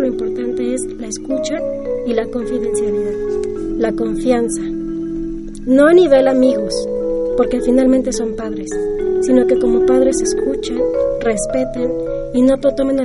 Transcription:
marimba
Already playing: B2 A3 F#4
0.00 B2 D#4
0.05 A3 D#4 F#4
0.13 B2 A3 F#4
0.17 D#4
0.21 B2 A3 D#4 F#4
0.28 B2 A3 F#4
0.34 B2 D#4 F#4
0.40 A3 D#4
0.45 B2 D#4 F#4
0.49 A3
0.53 B2 F#4
0.57 A3 D#4
0.61 B2 A3 F#4
0.66 D#4 F#4
0.73 B2 A3 D#4
0.77 F#4
0.82 B2 A3 D#4 F#4
0.91 B2 A3 D#4 F#4
0.99 B2 A3 D#4
1.07 A3 D#4
1.12 B2 D#4
1.18 B2 A3
1.23 D#4
1.30 A2 A3 C#4 D#5
1.38 A2 A3 C#4
1.45 A3 C#4
1.51 A2 C#4
1.56 A3 C#4 C#5
1.61 A2 A3
1.67 C#4
1.73 A3 C#4
1.79 A2 A3 C#4
1.85 A2 B4
1.90 A3 C#4
1.98 A2 A3 C#4
2.06 A2 A3 C#4
2.14 A2 A3 C#4 A4
2.21 A3 C#4
2.26 A2 C#4
2.33 A3
2.42 A2 A3 C#4 G#4
2.49 A2 A3 C#4 G#4
2.57 A3 C#4 G#4
2.62 A2 C#4 G#4
2.67 A3
2.72 A2 A3 C#4 G#4
2.81 A2 A3 C#4 G#4
2.89 A2 A3 C#4 G#4
2.97 C#4 G#4
3.02 A2 A3 C#4 G#4
3.10 A2 A3 G#4
3.14 C#4
3.19 A3 C#4 G#4
3.25 A2 A3 C#4 F#4
3.35 A2 A3 C#4
3.43 A2 A3 C#4
3.56 E3 G#3 C#4 E4
3.64 E3 G#3 C#4 E4
3.71 E3 G#3 C#4 E4
3.78 E3 C#4 E4
3.83 G#3 E4
3.89 E3 G#3 C#4
3.94 E4
3.98 E3 G#3 C#4 E4
4.05 E3 C#4 E4
4.11 G#3 C#4
4.15 E3 E4
4.19 G#3 C#4 E4
4.24 E3 C#4
4.30 E3 G#3 E4
4.35 G#3 C#4 E4
4.41 E3 C#4
4.45 E3 G#3 E4
4.50 C#4 E4
4.56 E3 G#3 C#4
4.60 E4
4.64 E3 G#3 C#4 E4
4.73 E3 G#3 C#4 E4
4.80 E3 G#3 C#4 E4
4.88 E3 G#3 C#4 E4
4.96 E3 G#3 C#4 E4
5.03 E3 C#4 E4
5.08 G#3 E4
5.12 E3 C#4
5.17 G#3 C#4 E4
5.23 E3 G#3
5.28 E3 C#4
5.36 E3 G#3 C#4
5.44 E3 G#3 C#4
5.53 E3 G#3 C#4
5.62 E3 G#3 C#4
5.69 E3 G#3 C#4
5.77 C#4
5.87 E3 E5
6.15 F#4 D#5
6.43 E4 C#5
6.59 A4
6.71 G#3 B4
6.79 B4
6.88 B4
6.95 B4
7.01 E4 B4
7.10 B4
7.17 B4
7.25 B4
7.30 F#4 B4
7.45 A4
7.58 E4 G#4
7.86 G#3
8.14 B2 A4
8.43 D#4
8.72 F#3 G#4
8.99 A3 F#4
9.07 F#4
9.16 F#4
9.24 F#4
9.28 F#3
9.32 F#4
9.40 F#4
9.49 F#4
9.56 D#4 F#4
9.65 F#4
9.73 F#4
9.81 F#3 F#4
9.89 F#4
9.99 E4
10.11 A3 F#4
10.25 G#4
10.38 F#2 A4
10.65 E4
10.77 B4
10.94 C#3 C#5
11.21 A3
11.33 D#5
11.49 C#3 E5
11.77 E4 B4
12.06 C#3 C#5
12.35 A3
12.58 B2 A3 G#4
12.64 E5

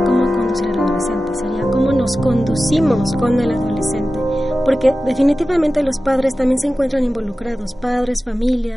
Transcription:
grand piano
Already playing: C2 G3 D4 F4 B4 C5 D#5
0.78 D4 F4
1.59 C2 C5
1.89 G2
2.18 C3
2.48 D#3
2.79 G3
3.12 C4
3.45 D#4
3.79 G4
4.15 C5
4.50 D#5
4.86 G5

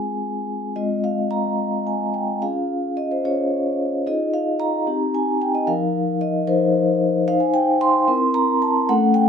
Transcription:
vibraphone
Already playing: G#3 C4 F4 G#4 G#5
0.76 G#3 C4 F4 D#5
1.04 F5
1.31 A#5
1.87 G#5
2.14 G5
2.42 C#4 F4 G#4 F5
2.97 D#5
3.11 C5
3.24 C#4 F4 G#4 C#5
4.07 D#4 F4 G#4 D#5
4.34 F5
4.60 A#5
4.87 C4 D#4 G4
5.15 G#5
5.42 G5
5.55 D#5
5.67 F3 D#4 A#4 F5
6.21 D#5
6.47 F3 D#4 A#4 C5
7.28 D#4 C5 F5
7.40 G#5
7.54 G5
7.81 C6
8.08 C4 E4 A#4
8.34 A#5
8.62 A5
8.89 A3 C#4 A4 F#5
9.14 G5

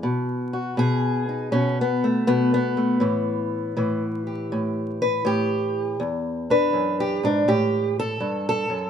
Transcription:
steel-string acoustic guitar
0.03 B2
0.53 F#4
0.77 B2 G#4
1.29 D#4
1.52 B2 C#4
1.81 B3
2.04 A3
2.27 B2 B3
2.54 B3
2.77 A3
3.00 A2 E3
3.77 A2 E3
4.27 G4
4.52 A2
5.02 B4
5.25 A2 G4
6.00 E2
6.50 D4 B4
6.73 F#2
7.00 G4
7.23 G#2 D4
7.48 A2 G4
7.99 A4
8.20 G2
8.49 A4
8.70 F#2

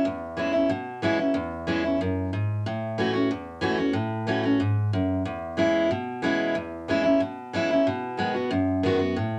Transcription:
steel-string acoustic guitar
0.05 E2
0.37 E3 G#3 C#4 E4
0.53 C#4 E4
0.69 B2
1.02 E3 G#3 C#4 E4
1.19 C#4 E4
1.34 E2
1.67 E3 G#3 C#4 E4
1.84 C#4 E4
2.01 F#2
2.33 G#2
2.66 A2
2.98 E3 A3 C#4 F#4
3.13 C#4 F#4
3.31 E2
3.61 E3 A3 C#4 F#4
3.77 C#4 F#4
3.93 A2
4.27 E3 A3 C#4 F#4
4.43 C#4 F#4
4.60 G#2
4.93 F#2
5.25 E2
5.57 E3 G#3 C#4 E4
5.91 B2
6.22 E3 G#3 C#4 E4
6.55 E2
6.88 E3 G#3 C#4 E4
7.03 C#4 E4
7.20 B2
7.53 E3 G#3 C#4 E4
7.71 C#4 E4
7.87 B2
8.17 D#3 G#3 B3 F#4
8.35 B3 F#4
8.51 F#2
8.83 D#3 G#3 B3 F#4
8.99 B3 F#4
9.16 A2

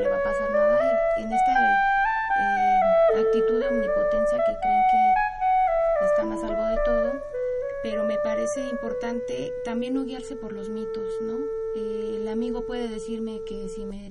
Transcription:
clarinet
0.05 C#5
0.54 D5
0.80 E5
1.32 F#5
1.55 G5
2.05 A5
2.30 G5
2.57 F#5
2.82 E5
3.09 A4
3.62 C#5
3.88 D5
4.38 E5
4.62 F#5
5.16 G#5
5.41 F#5
5.68 E5
5.95 D5
6.22 E4
6.49 E5
6.76 D5
7.04 C#5
7.33 B4
7.62 C#5
7.92 D5
8.55 C#5
8.88 B4
9.94 A4

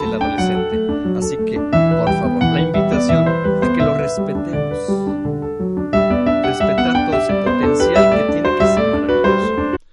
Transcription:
grand piano
Already playing: A5
0.04 A3
0.21 D4 G5
0.38 F#3 F#5
0.55 A4
0.72 A3
0.89 D4
1.05 F#3
1.22 A4
1.39 A3
1.56 D4
1.73 E3 E5
1.91 B4
2.07 G3 G5
2.24 B3
2.41 E3 F#5
2.58 B4
2.74 G3 E5
2.92 B3 D5
3.09 E3 E5
3.26 B4 C5
3.44 G3 B4
3.62 B3 C5
3.80 D3 E5
3.99 B4
4.17 G3
4.35 D4
4.53 D3 D5
4.71 B4
4.88 G3
5.07 D4
5.25 D3
5.42 A4
5.60 F#3
5.77 D4
5.93 G3 E5
6.10 B3 D5
6.26 D4 E5
6.44 G4 F#5
6.60 G3 E5
6.78 B3 F#5
6.95 D4 G5
7.12 G4 E5
7.29 G3 D5
7.46 B3 C5
7.63 D4 A4
7.80 G4 B4
7.96 G3 E5
8.12 A3 D5
8.29 D4
8.45 F#4 C5
8.60 G3 E5
8.77 A3 D5
8.93 D4
9.09 F#4 B4
9.24 G3 C5
9.41 A3
9.58 D4
9.73 F#4

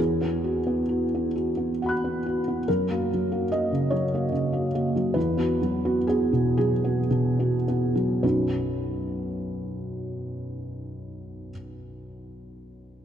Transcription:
felt piano
Already playing: E2 G#4
0.21 B3
0.44 F#4
0.67 B3
0.89 F#4
1.15 B3
1.35 F#4
1.57 B3
1.82 F#4 F#5 B5
1.89 F#6
2.04 B3
2.26 F#4
2.48 B3
2.68 F#2 A#4
2.91 A#3 F#4
3.14 F#3
3.32 A#3 F#4
3.52 A#3 F#4 D#5
3.72 C#3
3.90 F#3 C#5
4.14 A#3 F#4
4.32 C#3
4.53 A#3 F#4
4.75 A#3 F#4
4.96 F#3
5.14 E2 B4
5.37 B3 F#4
5.62 F#3
5.85 B3 F#4
6.07 B3 F#4 G#4
6.33 B2
6.57 F#3 G#4
6.84 B3 F#4
7.10 B2
7.39 B3 F#4
7.68 B3 F#4
7.95 F#3
8.23 B1 F#2 F#3 C#4 D#4 F#4 B4

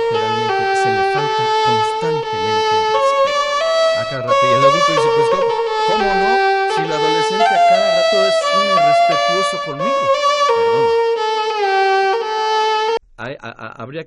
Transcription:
violin
Already playing: A#4
0.15 A4
0.49 G4
1.18 A4
1.89 A#4
2.23 A4
2.94 C#5
3.27 D5
3.61 E5
4.28 C#5
4.62 D5
4.97 A#4
5.32 C#5
5.42 A#4
5.50 A4
5.59 A#4
5.67 A4
6.00 G4
6.70 A4
6.77 G4
6.84 A4
7.40 F5
7.46 G5
7.56 F5
7.75 E5
8.43 D5
8.77 F5
9.12 D5
9.80 C#5
10.14 D5
10.49 A#4
11.18 A4
11.50 G4
12.13 A#4
12.21 A4
12.88 A#4

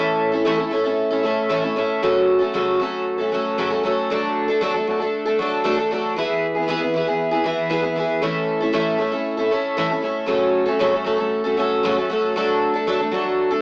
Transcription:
twelve-string acoustic guitar
Already playing: A2 E3 A3 C#4 E4 A4
0.32 A3 C#4 E4 A4
0.45 A2 E3 A3 C#4 E4 A4
0.58 A3 C#4 E4 A4
0.71 A3 C#4 E4 A4
0.84 A3 C#4 E4 A4
1.11 A3 C#4 E4 A4
1.23 A3 C#4 E4 A4
1.49 A2 E3 A3 C#4 E4 A4
1.62 A3 C#4 E4 A4
1.76 A3 C#4 E4 A4
2.02 F#2 C#3 F#3 A3 C#4 A4
2.39 F#3 A3 C#4 A4
2.54 F#2 C#3 F#3 A3 C#4 A4
2.80 F#3 A3 C#4 A4
3.18 F#3 A3 C#4 A4
3.32 F#3 A3 C#4 A4
3.58 F#2 C#3 F#3 A3 C#4 A4
3.70 F#3 A3 C#4 A4
3.83 F#3 A3 C#4 A4
4.10 F#3 A3 D4 A4
4.48 A3 D4 A4
4.61 F#3 A3 D4 A4
4.74 A3 D4 A4
4.87 F#3 A3 D4 A4
5.00 A3 D4 A4
5.25 A3 D4 A4
5.39 F#3 A3 D4 A4
5.64 F#3 A3 D4 A4
5.77 A3 D4 A4
5.91 F#3 A3 D4 A4
6.16 E3 B3 E4 G#4
6.55 B3 E4 G#4
6.68 E3 B3 E4 G#4
6.81 B3 E4 G#4
6.94 E3 B3 E4 G#4
7.07 B3 E4 G#4
7.31 B3 E4 G#4
7.44 E3 B3 E4 G#4
7.70 E3 B3 E4 G#4
7.82 B3 E4 G#4
7.96 E3 B3 E4 G#4
8.22 A2 E3 A3 C#4 E4 A4
8.60 A3 C#4 E4 A4
8.73 A2 E3 A3 C#4 E4 A4
8.98 A3 C#4 E4 A4
9.11 A3 C#4 E4 A4
9.37 A3 C#4 E4 A4
9.51 A3 C#4 E4 A4
9.77 A2 E3 A3 C#4 E4 A4
9.90 A3 C#4 E4 A4
10.02 A3 C#4 E4 A4
10.26 F#2 C#3 F#3 A3 C#4 A4
10.66 F#3 A3 C#4 A4
10.79 F#2 C#3 F#3 A3 C#4 A4
10.92 F#3 A3 C#4 A4
11.04 F#3 A3 C#4 A4
11.18 F#3 A3 C#4 A4
11.44 F#3 A3 C#4 A4
11.57 F#3 A3 C#4 A4
11.83 F#2 C#3 F#3 A3 C#4 A4
11.97 F#3 A3 C#4 A4
12.10 F#3 A3 C#4 A4
12.36 F#3 A3 D4 A4
12.74 A3 D4 A4
12.87 F#3 A3 D4 A4
13.00 A3 D4 A4
13.11 F#3 A3 D4 A4
13.51 A3 D4 A4

